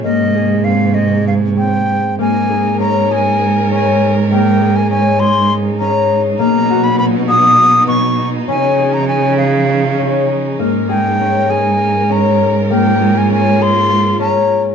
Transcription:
<<
  \new Staff \with { instrumentName = "Flute" } { \time 7/8 \key des \lydian \tempo 4 = 100 ees''4 f''8 ees''8 f''8 g''4 | aes''4 bes''8 aes''4 aes''8. r16 | g''8. aes''16 aes''8 c'''8 r8 bes''8. r16 | ais''8. b''16 b''8 dis'''4 des'''8. r16 |
aes''8. bes''16 aes''8 f''4. r8 | r8 g''4 aes''4 bes''8. r16 | g''8. aes''16 aes''8 c'''4 bes''8. r16 | }
  \new Staff \with { instrumentName = "Harp" } { \time 7/8 \key des \lydian bes8 aes'8 c'8 aes'4 c'4 | bes8 aes'8 des'8 aes'4 des'4 | bes8 aes'8 des'8 aes'4 des'4 | ais8 fis'8 b8 fis'4 b4 |
des'8 aes'8 des'8 aes'4 des'4 | bes8 aes'8 des'8 aes'4 des'4 | bes8 aes'8 des'8 aes'4 des'4 | }
  \new Staff \with { instrumentName = "String section" } { \clef bass \time 7/8 \key des \lydian << { <c bes>2.~ <c bes>8 | <aes bes'>2.~ <aes bes'>8~ | <aes bes'>2.~ <aes bes'>8 | fis2.~ fis8 |
f2.~ f8 | <aes bes'>2.~ <aes bes'>8~ | <aes bes'>2.~ <aes bes'>8 | } \\ { aes2.~ aes8 | ees'2.~ ees'8~ | ees'2.~ ees'8 | b,2.~ b,8 |
des'2.~ des'8 | r2. r8 | f'2.~ f'8 | } >> }
  \new Staff \with { instrumentName = "Cello" } { \clef bass \time 7/8 \key des \lydian aes,2.~ aes,8 | aes,2.~ aes,8~ | aes,2.~ aes,8 | b,2.~ b,8 |
des2.~ des8 | aes,2.~ aes,8~ | aes,2.~ aes,8 | }
>>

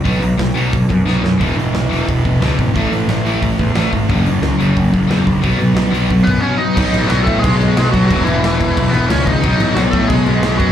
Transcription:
<<
  \new Staff \with { instrumentName = "Lead electric guitar" } { \time 4/4 \key b \mixolydian \tempo 4 = 179 r1 | r1 | r1 | r1 |
r2 r8 <b b'>8 <cis' cis''>8 <dis' dis''>8~ | <dis' dis''>4 <fis fis'>8 <a a'>8 <gis gis'>4. <fis fis'>8 | <fis fis'>8 <e e'>2 <b b'>8 <cis' cis''>8 <dis' dis''>8~ | <dis' dis''>4 <fis fis'>8 <a a'>8 <gis gis'>4. <fis fis'>8 | }
  \new Staff \with { instrumentName = "Distorted electric guitar" } { \clef bass \time 4/4 \key b \mixolydian r1 | <e, b, e>1 | <a, e a>1 | <fis, cis fis>1 |
<b, fis b>1 | <b, fis b>2~ <b, fis b>8 <b, fis b>8 <b, fis b>4 | <e, b, e>2~ <e, b, e>8 <e, b, e>8 <e, b, e>4 | <b, fis b>2~ <b, fis b>8 <b, fis b>8 <b, fis b>4 | }
  \new Staff \with { instrumentName = "Overdriven electric guitar" } { \clef bass \time 4/4 \key b \mixolydian <b, fis b>8 <b, fis>8 <b, fis>8 <b, fis b>8 <b, fis>8 <b, fis>8 <b, fis b>8 <b, fis>8 | <e, b, e>8 <e, b,>8 <e, b,>8 <e, b, e>8 <e, b,>8 <e, b,>8 <e, b, e>8 <e, b,>8 | <a, e a>8 <a, e>8 <a, e>8 <a, e a>8 <a, e>8 <a, e>8 <a, e a>8 <a, e>8 | <fis, cis fis>8 <fis, cis>8 <fis, cis>8 <fis, cis fis>8 <fis, cis>8 <fis, cis>8 <fis, cis fis>8 <fis, cis>8 |
<b, fis b>8 <b, fis>8 <b, fis>8 <b, fis b>8 <b, fis>8 <b, fis>8 <b, fis b>8 <b, fis>8 | <b, fis b>1 | <e, b, e>1 | <b, fis b>1 | }
  \new Staff \with { instrumentName = "Distorted electric guitar" } { \clef bass \time 4/4 \key b \mixolydian <b, fis b>8 <b, fis>8 <b, fis>8 <b, fis b>8 <b, fis>8 <b, fis>8 <b, fis b>8 <b, fis>8 | <e, b, e>8 <e, b,>8 <e, b,>8 <e, b, e>8 <e, b,>8 <e, b,>8 <e, b, e>8 <e, b,>8 | <a, e a>8 <a, e>8 <a, e>8 <a, e a>8 <a, e>8 <a, e>8 <a, e a>8 <a, e>8 | <fis, cis fis>8 <fis, cis>8 <fis, cis>8 <fis, cis fis>8 <fis, cis>8 <fis, cis>8 <fis, cis fis>8 <fis, cis>8 |
<b, fis b>8 <b, fis>8 <b, fis>8 <b, fis b>8 <b, fis>8 <b, fis>8 <b, fis b>8 <b, fis>8 | r1 | r1 | r1 | }
  \new Staff \with { instrumentName = "Picked electric bass" } { \clef bass \time 4/4 \key b \mixolydian b,,8 b,,8 b,,8 b,,8 b,,8 fis,8 b,,8 fis,8 | e,,8 e,,8 b,,8 e,,8 e,,8 e,,8 cis,8 gis,,8 | a,,8 a,,8 a,,8 a,,8 a,,8 e,8 a,,8 gis,,8 | fis,,8 fis,,8 cis,8 fis,,8 fis,,8 fis,,8 e,8 ais,,8 |
b,,8 b,,8 b,,8 b,,8 b,,8 fis,8 r4 | b,,8 a,,8 b,,8 a,8 b,,8 b,,8 b,,8 b,,8 | e,,8 e,,8 e,,8 e,,8 b,,8 e,,8 cis,8 cis,8 | b,,8 a,,8 b,,8 a,8 b,,8 b,,8 b,,8 fis,8 | }
  \new DrumStaff \with { instrumentName = "Drums" } \drummode { \time 4/4 <hho bd>8 hho8 <hho sn>8 hho8 <hho bd>8 <hho bd>8 sn8 sn8 | <hho bd>8 hho8 <hho sn>8 hho8 <hho bd>8 <hho bd>8 <hho sn>8 <hho bd>8 | <hho bd>8 hho8 <hho sn>8 hho8 <hho bd>8 <hho bd>8 <hho sn>8 <hho bd>8 | <hho bd>8 hho8 <hho sn>8 hho8 <hho bd>8 <hho bd>8 <hho sn>8 <hho bd>8 |
<hho bd>8 hho8 <hho sn>8 hho8 <hho bd>8 <hho bd>8 r4 | <cymc bd>8 cymc8 <cymc sn>8 <cymc bd>8 <cymc bd>8 cymc8 <cymc sn>8 <cymc bd>8 | <cymc bd>8 cymc8 <cymc sn>8 <cymc bd>8 <cymc bd>8 cymc8 <cymc sn>8 <cymc bd>8 | <cymc bd>8 cymc8 <cymc sn>8 <cymc bd>8 <cymc bd>8 cymc8 <cymc sn>8 <cymc bd>8 | }
>>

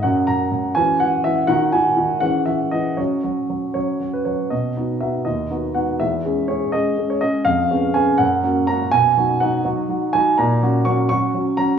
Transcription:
<<
  \new Staff \with { instrumentName = "Grand piano" } { \time 6/8 \key b \major \tempo 4. = 82 << { fis''8 ais''4 gis''8 fis''8 e''8 | fis''8 gis''4 fis''8 e''8 dis''8 | cis''4. cis''8. b'16 cis''8 | dis''4 e''8 dis''4 fis''8 |
e''4 cis''8 dis''8. cis''16 dis''8 | eis''4 gis''8 fis''4 ais''8 | gis''4 fis''8 r4 gis''8 | ais''4 cis'''8 cis'''4 ais''8 | } \\ { <cis' fis'>4. <cis' fis'>4. | <dis' fis'>4. <cis' gis'>4. | <cis' fis'>4. <cis' fis'>4. | r2. |
r2. | r2. | r2. | r2. | } >> }
  \new Staff \with { instrumentName = "Grand piano" } { \time 6/8 \key b \major fis,8 fis,8 fis,8 e8 e8 e8 | dis8 dis8 dis8 e8 e8 e8 | fis8 fis8 fis8 fis8 fis8 fis8 | b,8 <b dis' fis'>8 <b dis' fis'>8 dis,8 <b dis' fis'>8 <b dis' fis'>8 |
e,8 <gis cis' gis'>8 <gis cis' gis'>8 <gis cis' gis'>8 <gis gis'>8 <gis cis' gis'>8 | eis,8 <b cis' gis'>8 <b cis' gis'>8 fis,8 <ais cis' fis'>8 <ais cis' fis'>8 | b,8 <fis dis' fis'>8 <fis dis' fis'>8 <fis dis' fis'>8 <fis dis' fis'>8 <fis dis' fis'>8 | ais,8 <fis cis' fis'>8 <fis cis' fis'>8 <fis cis' fis'>8 <fis cis' fis'>8 <fis cis' fis'>8 | }
>>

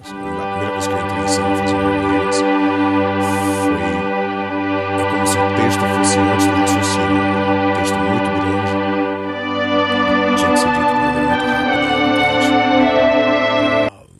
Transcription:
<<
  \new Staff \with { instrumentName = "Violin section" } { \time 12/8 \key g \major \tempo 4. = 53 b'1. | b'1~ b'4.~ b'16 r16 | d''4. a''4 g''8 fis''4. e''4. | }
  \new Staff \with { instrumentName = "Violin section" } { \time 12/8 \key g \major << { g'1. | g'1~ g'4.~ g'16 r16 | d''2. d''2 c''4 | } \\ { r1. | r1. | b'2. a'2. | } >> }
  \new Staff \with { instrumentName = "Viola section" } { \time 12/8 \key g \major d'1. | d'1~ d'4.~ d'16 r16 | <b d'>2. <c' d'>2. | }
  \new Staff \with { instrumentName = "Cello section" } { \clef bass \time 12/8 \key g \major g,1. | g,1~ g,4.~ g,16 r16 | g,4. b,4. a,2. | }
>>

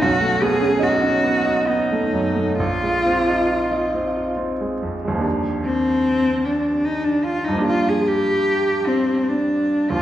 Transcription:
<<
  \new Staff \with { instrumentName = "Cello" } { \time 3/4 \key bes \dorian \tempo 4 = 74 fis'8 aes'8 fis'4 dis'4 | f'2 r4 | r8 c'4 d'8 ees'16 d'16 f'16 ees'16 | f'16 aes'16 g'4 c'8 d'8. f'16 | }
  \new Staff \with { instrumentName = "Grand piano" } { \time 3/4 \key bes \dorian b,,16 a16 b16 cis'16 dis'16 cis'16 b16 dis'16 b16 a16 fis,16 a16 | bes,,16 aes16 c'16 ees'16 f'16 ees'16 c'16 f'16 c'16 aes16 f,16 aes16 | <ees, f bes d' g'>2. | <g, f bes d' g'>2. | }
>>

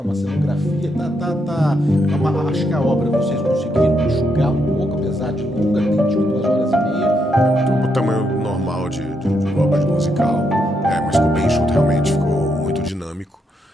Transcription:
<<
  \new Staff \with { instrumentName = "Felt piano" } { \time 3/4 \key g \phrygian \tempo 4 = 98 << { r2. | r8 g'16 bes'8. c''8 d''8 c''8 | ees''2 r4 | r8 c''16 d''8. ees''8 f''8 ees''8 |
g''2 r4 | r8 c''16 d''8. f''8 a''8 g''8 | f''8 ees''8 d''4. r8 | } \\ { r2. | r2. | g'2 r4 | r2. |
ees''2 r4 | r2. | d''4 g'4. r8 | } >> }
  \new Staff \with { instrumentName = "Felt piano" } { \clef bass \time 3/4 \key g \phrygian g,8 d8 f8 bes8 f8 d8 | g,8 d8 f8 bes4. | ees,8 bes,8 d8 g4. | aes,8 ees8 g8 c'4. |
c8 g8 ees'8 g'4. | g,8 d8 f8 bes4. | ees,8 bes,8 d8 g4. | }
>>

